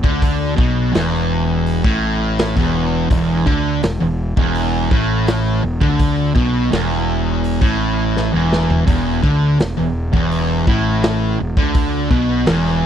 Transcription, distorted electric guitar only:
0.03 0.56 D3 loud
0.56 0.92 B2 loud
0.92 1.82 E2 loud
1.84 2.55 A2 loud
2.57 3.09 E2 loud
3.10 3.45 E2 loud
3.46 3.81 D3 loud
3.83 3.99 E2 medium
4.00 4.29 E2 medium
4.37 4.90 E2 loud
4.91 5.62 A2 loud
5.63 5.81 E2 medium
5.81 6.34 D3 loud
6.35 6.70 B2 loud
6.71 7.60 E2 loud
7.61 8.32 A2 medium
8.33 8.85 E2 loud
8.87 9.22 E2 loud
9.22 9.57 D3 medium
9.58 9.76 E2 medium
9.77 10.06 E2 medium
10.13 10.66 E2 medium
10.67 11.38 A2 loud
11.40 11.57 E2 medium
11.57 12.10 D3 loud
12.11 12.46 B2 medium
12.46 12.85 E2 loud

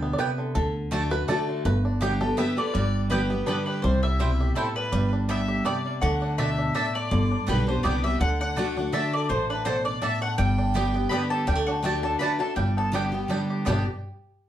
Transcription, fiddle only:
2.37 2.56 E5 medium
2.57 3.07 D5 medium
3.10 3.44 B4 medium
3.47 3.66 B4 medium
3.68 3.83 B4 medium
3.84 4.02 C5 medium
4.04 4.53 E5 medium
4.58 4.76 A4 medium
4.76 5.10 B4 medium
5.29 5.63 E5 medium
5.66 6.00 D5 medium
6.02 6.36 F#5 medium
6.39 6.73 E5 medium
6.75 6.93 E5 medium
6.93 7.43 D5 medium
7.49 7.67 B4 medium
7.68 7.83 C5 medium
7.84 8.03 D5 medium
8.04 8.19 E5 medium
8.20 8.39 F#5 medium
8.39 8.89 F#5 medium
8.95 9.13 E5 medium
9.15 9.30 D5 medium
9.30 9.49 C5 medium
9.52 9.66 B4 medium
9.67 9.85 C5 medium
9.87 10.02 D5 medium
10.03 10.21 E5 medium
10.24 10.39 F#5 medium
10.40 11.08 G5 medium
11.12 11.30 B4 medium
11.30 11.46 A4 medium
11.47 11.66 G4 medium
11.68 11.83 F#4 medium
11.85 12.02 G4 medium
12.03 12.19 A4 medium
12.19 12.38 B4 medium
12.39 12.55 A4 medium
12.56 12.75 G4 medium
12.76 12.92 A4 medium
12.93 13.27 G4 medium
13.67 13.85 G4 medium

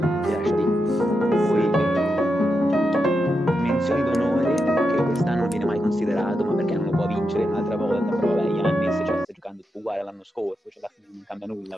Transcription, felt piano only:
0.00 0.03 F2 medium
0.00 1.10 F2 medium
0.00 0.88 D#3 medium
0.00 0.46 F3 loud
0.00 0.67 G#3 loud
0.00 0.24 C4 medium
0.46 1.30 F3 medium
0.67 1.08 G#3 medium
0.88 1.75 C4 medium
1.10 1.75 G#3 medium
1.32 1.75 F3 loud
1.53 1.75 D#3 medium
1.75 2.83 F2 medium
2.18 3.03 F3 medium
2.39 2.80 G#3 loud
2.61 3.47 C#4 medium
2.82 3.47 G#3 medium
3.05 3.48 F3 loud
3.26 3.48 C#3 medium
3.47 4.55 F2 medium
3.91 4.75 F3 medium
4.12 4.53 A#3 loud
4.34 5.20 C4 medium
4.55 5.20 A#3 medium
4.77 5.20 F3 loud
4.98 5.20 C#3 medium
5.20 6.28 F2 medium
5.63 6.48 F3 medium
5.84 6.27 G#3 medium
6.06 7.14 C4 medium
6.29 7.36 G#3 medium
6.50 7.35 F3 loud
6.71 7.79 D#3 medium
6.93 8.01 F2 medium
7.36 8.21 F3 medium
7.57 7.99 G#3 medium
7.79 8.65 C4 medium
8.00 8.65 G#3 medium
8.22 8.65 F3 medium
8.44 8.65 D#3 medium
8.66 9.25 F2 medium
9.09 9.25 F3 medium

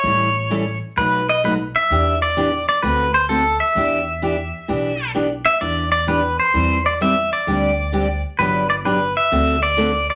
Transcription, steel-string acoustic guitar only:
0.05 0.28 E3 soft
0.05 0.28 G3 soft
0.05 0.28 C#4 medium
0.05 0.28 E4 medium
0.05 0.28 A4 medium
0.50 0.63 E3 medium
0.50 0.63 G3 medium
0.50 0.63 C#4 medium
0.50 0.63 E4 medium
0.50 0.63 A4 medium
0.97 1.20 B2 medium
0.97 1.20 F#3 medium
0.97 1.20 A3 medium
0.97 1.20 D#4 medium
0.97 1.20 F#4 medium
1.44 1.56 B2 medium
1.44 1.56 F#3 medium
1.44 1.56 A3 medium
1.44 1.56 D#4 medium
1.44 1.56 F#4 medium
1.91 2.13 E3 soft
1.91 2.14 B3 medium
1.91 2.14 D4 medium
1.91 2.14 G4 medium
2.37 2.49 E3 medium
2.37 2.49 B3 medium
2.37 2.49 D4 medium
2.37 2.49 G4 medium
2.83 3.06 D3 medium
2.83 3.06 A3 medium
2.83 3.06 C4 medium
2.83 3.06 F#4 medium
2.83 3.06 A4 medium
3.29 3.41 D3 medium
3.29 3.41 A3 medium
3.29 3.42 C4 medium
3.29 3.42 F#4 medium
3.29 3.42 A4 medium
3.76 3.99 E3 medium
3.76 3.99 B3 medium
3.76 3.99 D4 medium
3.76 3.99 G4 medium
4.22 4.34 E3 medium
4.22 4.35 B3 medium
4.22 4.35 D4 medium
4.22 4.35 G4 medium
4.68 4.91 E3 medium
4.68 4.91 B3 medium
4.68 4.92 D4 medium
4.68 4.92 G4 medium
5.15 5.27 E3 medium
5.15 5.27 B3 medium
5.15 5.27 D4 medium
5.15 5.27 G4 medium
5.61 5.84 E3 medium
5.61 5.84 B3 medium
5.61 5.84 D4 medium
5.61 5.84 G4 medium
6.07 6.19 E3 medium
6.07 6.20 B3 medium
6.07 6.20 D4 medium
6.07 6.20 G4 medium
6.54 6.77 E3 medium
6.54 6.77 G3 medium
6.54 6.77 C4 medium
6.54 6.77 E4 medium
6.54 6.77 B4 medium
7.01 7.13 E3 medium
7.01 7.13 G3 medium
7.01 7.13 C4 medium
7.01 7.13 E4 medium
7.01 7.13 B4 medium
7.47 7.70 D3 medium
7.47 7.70 G3 medium
7.47 7.70 C4 medium
7.47 7.70 D4 medium
7.47 7.70 G4 medium
7.92 8.05 D3 medium
7.92 8.05 G3 medium
7.92 8.05 C4 medium
7.92 8.05 D4 medium
7.92 8.06 G4 medium
8.40 8.62 D3 medium
8.40 8.62 F#3 medium
8.40 8.63 B3 medium
8.40 8.63 D4 medium
8.40 8.63 G4 medium
8.85 8.97 D3 medium
8.85 8.97 F#3 medium
8.85 8.98 B3 medium
8.85 8.98 D4 medium
8.85 8.98 G4 medium
9.31 9.55 D3 medium
9.31 9.55 A3 medium
9.31 9.55 C4 medium
9.31 9.55 F#4 medium
9.31 9.55 A4 medium
9.77 9.90 D3 medium
9.77 9.90 A3 medium
9.77 9.90 C4 medium
9.77 9.90 F#4 medium
9.77 9.90 A4 medium

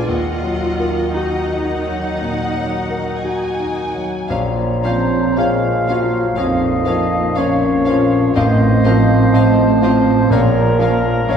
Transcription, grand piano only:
0.00 0.12 A#1 soft
0.00 0.11 G#3 soft
0.00 0.12 D4 soft
0.00 0.12 B4 soft
0.08 2.17 D#2 soft
0.43 1.00 F#3 soft
0.79 1.37 A#4 soft
1.16 1.73 F#4 soft
1.53 2.08 D#4 soft
1.88 2.42 F#3 soft
2.21 2.76 A#2 soft
2.57 3.11 F#3 soft
2.90 3.46 A#4 soft
3.25 3.81 F#4 soft
3.60 4.17 D#4 soft
3.95 4.30 F#3 soft
4.30 6.33 A#1 medium
4.85 5.69 F3 soft
5.38 6.18 C#5 soft
5.88 6.67 F4 soft
6.37 7.17 F2 soft
6.87 7.67 F3 soft
7.37 8.17 C#5 soft
7.87 8.36 F4 soft
8.37 10.27 A1 medium
8.86 9.63 F3 soft
9.34 10.12 D#5 soft
9.82 10.31 F4 soft
10.30 11.37 A#1 medium
10.79 11.37 F3 soft
11.29 11.37 C#5 soft

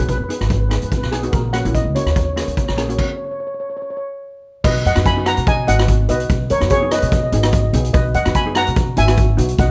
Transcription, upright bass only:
0.00 0.18 B1 medium
0.20 0.29 F#2 medium
0.41 0.78 G#1 medium
0.83 1.01 G#1 medium
1.04 1.31 B1 medium
1.33 1.62 A#1 medium
1.65 1.84 A#1 medium
1.85 1.94 C#2 medium
2.06 2.44 D#2 medium
2.47 2.67 D#2 medium
2.69 2.96 A#1 medium
4.64 4.83 B1 loud
4.86 4.96 F#2 medium
4.97 5.34 F#2 medium
5.38 5.65 B2 medium
5.68 6.06 G#1 medium
6.09 6.28 B1 medium
6.30 6.48 B1 loud
6.50 6.60 F#2 medium
6.62 6.99 F#2 medium
7.03 7.30 B2 medium
7.32 7.70 G#1 medium
7.73 7.92 B1 loud
7.94 8.13 B1 loud
8.15 8.25 F#2 medium
8.26 8.64 F#2 medium
8.68 8.95 B2 medium
8.98 9.35 G#1 medium
9.38 9.57 B1 loud
9.59 9.70 B1 loud

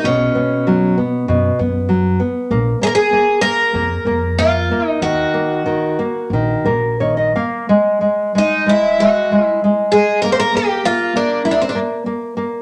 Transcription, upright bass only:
0.04 0.25 B1 medium
1.29 1.49 F#2 medium
1.59 2.19 F#2 loud
2.51 2.71 A#1 medium
3.74 3.95 F2 loud
4.05 4.67 F2 medium
5.01 5.22 D#2 medium
6.30 6.52 A#1 medium
6.65 7.32 A#1 medium

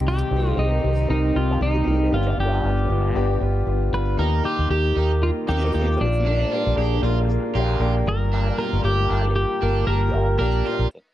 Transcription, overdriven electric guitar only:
4.19 4.44 D#4 medium
4.45 4.70 F4 medium
4.71 4.95 G4 medium
4.97 5.11 D#4 medium
5.49 5.87 D#4 medium
6.26 6.51 D4 medium
6.52 6.76 F4 medium
6.78 7.03 G4 medium
7.03 7.17 F4 medium
7.55 7.93 F4 medium
8.33 8.58 D4 medium
8.59 8.83 F4 medium
8.84 9.09 G4 medium
9.10 9.24 D4 medium
9.62 10.00 D4 medium
10.39 10.64 D4 medium
10.66 10.90 F4 medium

